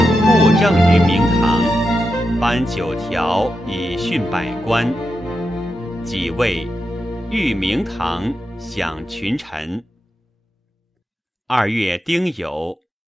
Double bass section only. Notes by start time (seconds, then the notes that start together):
Already playing: E2
0.20 E2
0.67 F2
1.16 A#1
1.63 A#1
2.13 A#1
2.62 A#1
2.87 A#1
3.12 A#1
3.38 A#1
3.63 A#1
3.89 A#1
4.15 A#1
4.40 A#1
4.66 A#1
4.93 A#1
5.20 A#1
5.50 A#1
5.78 A#1